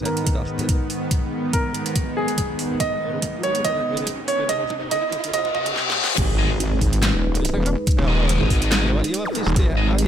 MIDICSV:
0, 0, Header, 1, 11, 480
1, 0, Start_track
1, 0, Key_signature, 5, "minor"
1, 0, Tempo, 422535
1, 1262, Time_signature, 4, 2, 24, 8
1, 11429, End_track
2, 0, Start_track
2, 0, Title_t, "Grand piano"
2, 0, Program_c, 0, 0
2, 63, Note_on_c, 0, 70, 93
2, 934, Note_off_c, 0, 70, 0
2, 1742, Note_on_c, 0, 70, 89
2, 2374, Note_off_c, 0, 70, 0
2, 2462, Note_on_c, 0, 68, 89
2, 3094, Note_off_c, 0, 68, 0
2, 3181, Note_on_c, 0, 75, 84
2, 3813, Note_off_c, 0, 75, 0
2, 3901, Note_on_c, 0, 73, 89
2, 4124, Note_off_c, 0, 73, 0
2, 4142, Note_on_c, 0, 75, 98
2, 4774, Note_off_c, 0, 75, 0
2, 4861, Note_on_c, 0, 73, 89
2, 5084, Note_off_c, 0, 73, 0
2, 5101, Note_on_c, 0, 75, 93
2, 5564, Note_off_c, 0, 75, 0
2, 5582, Note_on_c, 0, 75, 98
2, 6045, Note_off_c, 0, 75, 0
2, 6062, Note_on_c, 0, 75, 103
2, 6284, Note_off_c, 0, 75, 0
2, 6303, Note_on_c, 0, 75, 98
2, 6525, Note_off_c, 0, 75, 0
2, 11429, End_track
3, 0, Start_track
3, 0, Title_t, "Distorted electric guitar"
3, 0, Program_c, 1, 30
3, 7257, Note_on_c, 1, 75, 80
3, 7263, Note_on_c, 1, 59, 69
3, 7268, Note_on_c, 1, 68, 54
3, 7378, Note_off_c, 1, 68, 0
3, 7379, Note_off_c, 1, 59, 0
3, 7379, Note_off_c, 1, 75, 0
3, 9178, Note_on_c, 1, 75, 85
3, 9184, Note_on_c, 1, 59, 70
3, 9189, Note_on_c, 1, 68, 64
3, 9875, Note_off_c, 1, 59, 0
3, 9875, Note_off_c, 1, 68, 0
3, 9875, Note_off_c, 1, 75, 0
3, 9899, Note_on_c, 1, 68, 70
3, 9902, Note_on_c, 1, 59, 72
3, 9908, Note_on_c, 1, 75, 75
3, 10081, Note_off_c, 1, 59, 0
3, 10081, Note_off_c, 1, 68, 0
3, 10081, Note_off_c, 1, 75, 0
3, 11099, Note_on_c, 1, 75, 91
3, 11103, Note_on_c, 1, 59, 76
3, 11111, Note_on_c, 1, 68, 56
3, 11219, Note_off_c, 1, 59, 0
3, 11219, Note_off_c, 1, 68, 0
3, 11219, Note_off_c, 1, 75, 0
3, 11429, End_track
4, 0, Start_track
4, 0, Title_t, "Supersaw synth"
4, 0, Program_c, 2, 81
4, 0, Note_on_c, 2, 44, 81
4, 0, Note_on_c, 2, 51, 73
4, 0, Note_on_c, 2, 59, 87
4, 6496, Note_off_c, 2, 44, 0
4, 6496, Note_off_c, 2, 51, 0
4, 6496, Note_off_c, 2, 59, 0
4, 7021, Note_on_c, 2, 56, 76
4, 7021, Note_on_c, 2, 71, 85
4, 7022, Note_on_c, 2, 63, 71
4, 10849, Note_off_c, 2, 71, 0
4, 10863, Note_on_c, 2, 75, 85
4, 11429, Note_off_c, 2, 56, 0
4, 11429, Note_off_c, 2, 63, 0
4, 11429, Note_off_c, 2, 75, 0
4, 11429, End_track
5, 0, Start_track
5, 0, Title_t, "Wobble bass"
5, 0, Program_c, 3, 39
5, 7022, Note_on_c, 3, 32, 88
5, 7724, Note_off_c, 3, 32, 0
5, 7742, Note_on_c, 3, 32, 93
5, 8091, Note_off_c, 3, 32, 0
5, 8112, Note_on_c, 3, 27, 100
5, 8571, Note_off_c, 3, 27, 0
5, 8592, Note_on_c, 3, 27, 97
5, 8811, Note_off_c, 3, 27, 0
5, 9551, Note_on_c, 3, 32, 93
5, 10251, Note_off_c, 3, 32, 0
5, 10863, Note_on_c, 3, 32, 90
5, 11429, Note_off_c, 3, 32, 0
5, 11429, End_track
6, 0, Start_track
6, 0, Title_t, "Detuned saw bass"
6, 0, Program_c, 4, 39
6, 9071, Note_on_c, 4, 27, 101
6, 9530, Note_off_c, 4, 27, 0
6, 10752, Note_on_c, 4, 27, 107
6, 10844, Note_off_c, 4, 27, 0
6, 11429, End_track
7, 0, Start_track
7, 0, Title_t, "Impact"
7, 0, Program_c, 5, 103
7, 7021, Note_on_c, 5, 60, 72
7, 8942, Note_off_c, 5, 60, 0
7, 11429, End_track
8, 0, Start_track
8, 0, Title_t, "Reverse cymbal"
8, 0, Program_c, 6, 119
8, 6061, Note_on_c, 6, 60, 76
8, 7022, Note_off_c, 6, 60, 0
8, 11429, End_track
9, 0, Start_track
9, 0, Title_t, "Riser"
9, 0, Program_c, 7, 103
9, 0, Note_on_c, 7, 60, 75
9, 7021, Note_off_c, 7, 60, 0
9, 11429, End_track
10, 0, Start_track
10, 0, Title_t, "Zap"
10, 0, Program_c, 8, 103
10, 10511, Note_on_c, 8, 60, 62
10, 10622, Note_off_c, 8, 60, 0
10, 11429, End_track
11, 0, Start_track
11, 0, Title_t, "Drums"
11, 61, Note_on_c, 9, 42, 52
11, 175, Note_off_c, 9, 42, 0
11, 191, Note_on_c, 9, 42, 55
11, 301, Note_off_c, 9, 42, 0
11, 301, Note_on_c, 9, 42, 80
11, 302, Note_on_c, 9, 36, 96
11, 415, Note_off_c, 9, 36, 0
11, 415, Note_off_c, 9, 42, 0
11, 671, Note_on_c, 9, 42, 53
11, 781, Note_off_c, 9, 42, 0
11, 781, Note_on_c, 9, 42, 79
11, 782, Note_on_c, 9, 36, 98
11, 895, Note_off_c, 9, 36, 0
11, 895, Note_off_c, 9, 42, 0
11, 1021, Note_on_c, 9, 46, 84
11, 1135, Note_off_c, 9, 46, 0
11, 1262, Note_on_c, 9, 36, 92
11, 1262, Note_on_c, 9, 42, 79
11, 1375, Note_off_c, 9, 36, 0
11, 1375, Note_off_c, 9, 42, 0
11, 1742, Note_on_c, 9, 36, 92
11, 1742, Note_on_c, 9, 42, 76
11, 1856, Note_off_c, 9, 36, 0
11, 1856, Note_off_c, 9, 42, 0
11, 1982, Note_on_c, 9, 42, 49
11, 2095, Note_off_c, 9, 42, 0
11, 2111, Note_on_c, 9, 42, 56
11, 2221, Note_off_c, 9, 42, 0
11, 2221, Note_on_c, 9, 42, 82
11, 2222, Note_on_c, 9, 36, 102
11, 2335, Note_off_c, 9, 42, 0
11, 2336, Note_off_c, 9, 36, 0
11, 2591, Note_on_c, 9, 42, 50
11, 2701, Note_off_c, 9, 42, 0
11, 2701, Note_on_c, 9, 42, 82
11, 2702, Note_on_c, 9, 36, 98
11, 2815, Note_off_c, 9, 42, 0
11, 2816, Note_off_c, 9, 36, 0
11, 2941, Note_on_c, 9, 46, 86
11, 3055, Note_off_c, 9, 46, 0
11, 3181, Note_on_c, 9, 42, 78
11, 3182, Note_on_c, 9, 36, 100
11, 3295, Note_off_c, 9, 42, 0
11, 3296, Note_off_c, 9, 36, 0
11, 3661, Note_on_c, 9, 42, 73
11, 3662, Note_on_c, 9, 36, 102
11, 3775, Note_off_c, 9, 42, 0
11, 3776, Note_off_c, 9, 36, 0
11, 3901, Note_on_c, 9, 42, 50
11, 4015, Note_off_c, 9, 42, 0
11, 4031, Note_on_c, 9, 42, 52
11, 4141, Note_off_c, 9, 42, 0
11, 4141, Note_on_c, 9, 42, 77
11, 4142, Note_on_c, 9, 36, 103
11, 4255, Note_off_c, 9, 42, 0
11, 4256, Note_off_c, 9, 36, 0
11, 4510, Note_on_c, 9, 42, 52
11, 4621, Note_off_c, 9, 42, 0
11, 4621, Note_on_c, 9, 42, 77
11, 4622, Note_on_c, 9, 36, 107
11, 4735, Note_off_c, 9, 36, 0
11, 4735, Note_off_c, 9, 42, 0
11, 4861, Note_on_c, 9, 46, 87
11, 4974, Note_off_c, 9, 46, 0
11, 5101, Note_on_c, 9, 42, 76
11, 5102, Note_on_c, 9, 36, 99
11, 5215, Note_off_c, 9, 36, 0
11, 5215, Note_off_c, 9, 42, 0
11, 5342, Note_on_c, 9, 36, 111
11, 5455, Note_off_c, 9, 36, 0
11, 5581, Note_on_c, 9, 42, 72
11, 5582, Note_on_c, 9, 36, 97
11, 5695, Note_off_c, 9, 36, 0
11, 5695, Note_off_c, 9, 42, 0
11, 5821, Note_on_c, 9, 42, 50
11, 5822, Note_on_c, 9, 36, 102
11, 5934, Note_off_c, 9, 42, 0
11, 5935, Note_off_c, 9, 36, 0
11, 5950, Note_on_c, 9, 42, 51
11, 6060, Note_off_c, 9, 42, 0
11, 6060, Note_on_c, 9, 42, 76
11, 6061, Note_on_c, 9, 36, 112
11, 6174, Note_off_c, 9, 42, 0
11, 6175, Note_off_c, 9, 36, 0
11, 6191, Note_on_c, 9, 36, 94
11, 6302, Note_off_c, 9, 36, 0
11, 6302, Note_on_c, 9, 36, 106
11, 6415, Note_off_c, 9, 36, 0
11, 6430, Note_on_c, 9, 42, 52
11, 6431, Note_on_c, 9, 36, 96
11, 6541, Note_on_c, 9, 38, 68
11, 6544, Note_off_c, 9, 42, 0
11, 6545, Note_off_c, 9, 36, 0
11, 6654, Note_off_c, 9, 38, 0
11, 6700, Note_on_c, 9, 38, 89
11, 6814, Note_off_c, 9, 38, 0
11, 6861, Note_on_c, 9, 38, 99
11, 6974, Note_off_c, 9, 38, 0
11, 7021, Note_on_c, 9, 42, 84
11, 7021, Note_on_c, 9, 49, 103
11, 7022, Note_on_c, 9, 36, 117
11, 7134, Note_off_c, 9, 42, 0
11, 7134, Note_off_c, 9, 49, 0
11, 7135, Note_off_c, 9, 36, 0
11, 7501, Note_on_c, 9, 42, 79
11, 7614, Note_off_c, 9, 42, 0
11, 7741, Note_on_c, 9, 46, 93
11, 7742, Note_on_c, 9, 36, 60
11, 7854, Note_off_c, 9, 46, 0
11, 7855, Note_off_c, 9, 36, 0
11, 7870, Note_on_c, 9, 42, 57
11, 7981, Note_off_c, 9, 42, 0
11, 7981, Note_on_c, 9, 38, 117
11, 7981, Note_on_c, 9, 39, 99
11, 7981, Note_on_c, 9, 42, 87
11, 8094, Note_off_c, 9, 38, 0
11, 8094, Note_off_c, 9, 39, 0
11, 8094, Note_off_c, 9, 42, 0
11, 8350, Note_on_c, 9, 42, 57
11, 8461, Note_off_c, 9, 42, 0
11, 8461, Note_on_c, 9, 42, 82
11, 8574, Note_off_c, 9, 42, 0
11, 8701, Note_on_c, 9, 42, 55
11, 8814, Note_off_c, 9, 42, 0
11, 8941, Note_on_c, 9, 42, 81
11, 8942, Note_on_c, 9, 36, 119
11, 9054, Note_off_c, 9, 42, 0
11, 9055, Note_off_c, 9, 36, 0
11, 9421, Note_on_c, 9, 42, 77
11, 9535, Note_off_c, 9, 42, 0
11, 9661, Note_on_c, 9, 46, 92
11, 9662, Note_on_c, 9, 36, 63
11, 9774, Note_off_c, 9, 46, 0
11, 9776, Note_off_c, 9, 36, 0
11, 9791, Note_on_c, 9, 42, 53
11, 9901, Note_off_c, 9, 42, 0
11, 9901, Note_on_c, 9, 38, 126
11, 9901, Note_on_c, 9, 39, 92
11, 9901, Note_on_c, 9, 42, 87
11, 10015, Note_off_c, 9, 38, 0
11, 10015, Note_off_c, 9, 39, 0
11, 10015, Note_off_c, 9, 42, 0
11, 10271, Note_on_c, 9, 42, 57
11, 10382, Note_off_c, 9, 42, 0
11, 10382, Note_on_c, 9, 42, 80
11, 10496, Note_off_c, 9, 42, 0
11, 10622, Note_on_c, 9, 42, 55
11, 10736, Note_off_c, 9, 42, 0
11, 10862, Note_on_c, 9, 42, 77
11, 10863, Note_on_c, 9, 36, 122
11, 10976, Note_off_c, 9, 36, 0
11, 10976, Note_off_c, 9, 42, 0
11, 11342, Note_on_c, 9, 42, 75
11, 11429, Note_off_c, 9, 42, 0
11, 11429, End_track
0, 0, End_of_file